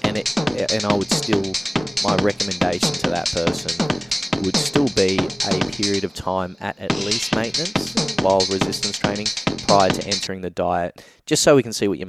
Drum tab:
CC |----------------|----------------|----------------|----------------|
HH |xxoxxxoxxxoxxxox|xxoxxxoxxxoxxxox|xxoxxxoxxxoxxxox|xxoxxxox--------|
TB |xxxxx-xxxxxxxxxx|xxxxx-xxxxxxxxxx|xxxxx-xxxxxxxxxx|xxxxxxxx--------|
T2 |o--o------o-----|o--o------o-----|o--o------o-----|o--o------------|
BD |o---o---o---o---|o---o---o---o---|o---o---o---o---|o---o-----------|

CC |x---------------|----------------|
HH |xxoxxxoxxxoxxxox|xxoxxxoxxxoxxxox|
TB |xxxxxxxxxxxxx-xx|xxxxxxxxxxxxx-xx|
T2 |o---------o-----|o---------o-----|
BD |o---o---o---o---|o---o---o---o---|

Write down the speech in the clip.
And it, and I would still my recommendation to that person would still be a period of time at at least maintenance Mm. while resistance training prior to entering the diet, just so we can see what your